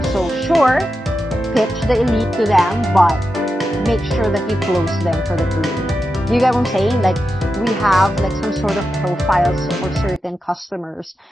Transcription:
<<
  \new Staff \with { instrumentName = "Grand piano" } { \time 4/4 \key c \major \tempo 4 = 118 c''4 e''8 e''8 d''8 c''8 c''8 e''8 | d''8 e''8 f''8 f''8 e''8 d''8 b'8 d''8 | c''4 e''8 e''8 d''8 c''8 b'8 d''8~ | d''4 c''8 b'4. b'8 d''8 |
c''8 d''8 e''8 e''8 d''8 c''8 c''8 e''8 | }
  \new Staff \with { instrumentName = "Grand piano" } { \time 4/4 \key c \major <a c' e' c''>4. r4 <a c' e' a'>4 r8 | <g d' f' b'>4. r4 <g d' f' a' b'>4 r8 | <g c' e' b''>4. r4 <g c' e' b'>4 r8 | <c g e' g'>4. r4 <g c' e' b'>4 r8 |
<a d' fis' c''>4. r4 <a d' fis' a'>4 r8 | }
  \new Staff \with { instrumentName = "Clean electric guitar" } { \time 4/4 \key c \major e8 c'8 e'8 c'8 e8 c'8 e8 d'16 e'16 | f8 d'8 g'8 d'8 b8 d'8 b8 g'8 | g8 d'16 e'16 f'16 g'16 e'8 b8 e'8 b8 g'8 | g8 e'8 g'8 e'8 b8 e'8 b8 f'16 g'16 |
fis8 d'8 a'8 d'8 c'8 d'8 c'8 a'8 | }
  \new Staff \with { instrumentName = "Fingered electric bass" } { \clef bass \time 4/4 \key c \major a,,8 r16 a,,16 r16 a,,16 a,8 r16 a,,16 a,8 r16 a,,16 c,16 d,16 | g,,8 r16 g,,16 r16 g,,16 g,8 g,,8 r8. a,,16 c,16 d,16 | g,,8 r16 g,,16 r16 g,,16 g,8 r16 g,,16 g,8 r16 a,,16 c,16 d,16 | g,,8 r16 g,,16 r16 g,,16 g,8 g,,8 r8. a,,16 g,,16 a,,16 |
d,8 r16 d,16 r16 d,16 d8 r16 d,16 d8 r16 d,16 c,16 d,16 | }
  \new DrumStaff \with { instrumentName = "Drums" } \drummode { \time 4/4 <cymc hh bd>16 hh16 hh16 hh16 <hh ss>16 hh16 hh16 hh16 <hh bd>16 hh16 <hh bd>16 hh16 <hh ss>16 hh16 <hh bd>16 hh16 | <hh bd>16 hh16 hh16 hh16 <hh ss>16 hh16 hh16 hh16 <hh bd>16 hh16 hh16 hh16 <hh ss>16 hh16 <hh bd>16 hh16 | <hh bd>16 hh16 hh16 hh16 <hh ss>16 hh16 hh16 hh16 <hh bd>16 hh16 <hh bd>16 hh16 <hh ss>16 hh16 <hh bd>16 hh16 | <hh bd>16 hh16 hh16 hh16 <hh ss>16 hh16 hh16 hh16 <hh bd>16 hh16 <hh bd>16 hh16 <hh ss>16 hh16 hho16 hh16 |
<hh bd>16 hh16 hh16 hh16 <hh sn>16 hh16 hh16 hh16 <hh bd>16 hh16 <hh bd>16 hh16 <hh sn>16 hh16 <hh bd>16 hh16 | }
>>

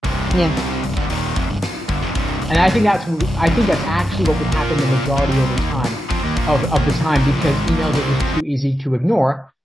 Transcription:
<<
  \new Staff \with { instrumentName = "Overdriven electric guitar" } { \clef bass \time 4/4 \key c \minor \tempo 4 = 114 <c, g, c>8 <c g c'>4 <c, g,>16 <g, d>16 <ees, bes, ees>8 <f, c>16 <c, g,>16 r8 <g, d>16 <f, c>16 | <c, g, c>8 <c, g,>16 <f, c>16 <c, g,>16 r8. <c, g,>8 <c, g,>16 <g, d g>8 <c, g,>8 <c, g,>16 | <bes, f bes>8 <bes f' bes'>4 <bes, f>16 <f c'>16 <c g c'>8 <ees bes>16 <bes, f>16 r8 <f c'>16 <ees bes>16 | <bes, f bes>8 <bes, f>16 <ees bes>16 <bes, f>16 r16 <ees bes>16 <bes, f>16 <aes, ees aes>8 <bes, f bes>8 <c g c'>8 <f c'>16 <aes ees'>16 | }
  \new Staff \with { instrumentName = "Overdriven electric guitar" } { \clef bass \time 4/4 \key c \minor <c, g, c>8 <c g c'>4 <c, g,>16 <g, d>16 <ees, bes, ees>8 <f, c>16 <c, g,>16 r8 <g, d>16 <f, c>16 | <c, g, c>8 <c, g,>16 <f, c>16 <c, g,>16 r8. <c, g,>8 <c, g,>16 <g, d g>8 <c, g,>8 <c, g,>16 | <bes, f bes>8 <bes f' bes'>4 <bes, f>16 <f c'>16 <c g c'>8 <ees bes>16 <bes, f>16 r8 <f c'>16 <ees bes>16 | <bes, f bes>8 <bes, f>16 <ees bes>16 <bes, f>16 r16 <ees bes>16 <bes, f>16 <aes, ees aes>8 <bes, f bes>8 <c g c'>8 <f c'>16 <aes ees'>16 | }
  \new Staff \with { instrumentName = "Fingered electric bass" } { \clef bass \time 4/4 \key c \minor c,,8 c,4 c,,16 g,,16 ees,,8 f,,16 c,,16 r8 g,,16 f,,16 | c,,8 c,,16 f,,16 c,,16 r8. c,,8 c,,16 g,,8 c,,8 c,,16 | bes,,8 bes,4 bes,,16 f,16 c,8 ees,16 bes,,16 r8 f,16 ees,16 | bes,,8 bes,,16 ees,16 bes,,16 r16 ees,16 bes,,16 aes,,8 bes,,8 c,8 f,16 aes,16 | }
  \new DrumStaff \with { instrumentName = "Drums" } \drummode { \time 4/4 <hho bd>8 <hho bd>8 <hho sn>8 hho16 bd16 hho8 <hho bd>8 <hho sn>8 <hho bd>8 | <hho bd>8 hho16 bd16 <hho sn>8 hho8 <hho bd>8 <hho bd>16 sn16 <hho sn>8 hho8 | <hho bd>8 <hho bd>8 <hho sn>8 hho16 bd16 hho8 <hho bd>8 <hho sn>8 <hho bd>8 | <hho bd>8 hho16 bd16 <hho sn>8 <hho bd>8 hho8 <hho bd>16 sn16 <hho sn>8 <hho bd>8 | }
>>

